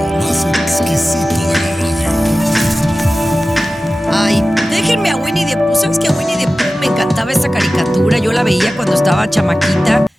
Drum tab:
CC |----------------|----------------|----------------|x---------------|
HH |----------------|----------------|----------------|x-x-x-x-x-x-x-x-|
CP |----x-------x---|----x-------x---|----x-----------|----x-------x---|
SD |----o-------o---|----o-------o---|----o-----------|----o-------o---|
BD |----------------|----------------|----------------|o--o----o-o-----|

CC |----------------|
HH |x-x-x-x-x-x-x-x-|
CP |----x-------x---|
SD |----o-------o---|
BD |o--o----o-o-----|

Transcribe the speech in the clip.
más exquisito de la radio. Ay, déjenme a Winnie the Pooh. ¿Sabes que a Winnie the Pooh me encantaba esta caricatura? Yo la veía cuando estaba chamaquita.